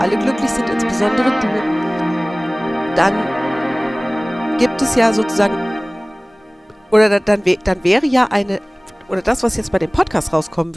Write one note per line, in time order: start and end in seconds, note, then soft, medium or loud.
0.00 10.54 F3 medium
0.00 0.11 G3 medium
0.00 10.54 A#3 medium
0.00 10.54 D#4 medium
0.00 10.54 G4 medium
0.10 0.30 G#3 medium
0.28 0.37 A#3 medium
0.35 0.43 G#3 medium
0.41 1.05 A#3 medium
1.03 1.47 C4 medium
1.46 1.68 D#3 medium
1.67 2.61 F3 medium
2.62 4.97 C3 medium
5.83 8.98 C#2 medium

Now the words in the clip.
alle glücklich sind, insbesondere du, dann gibt es ja sozusagen, oder da- dann, dann wäre ja eine, oder das, was jetzt bei dem Podcast rauskommen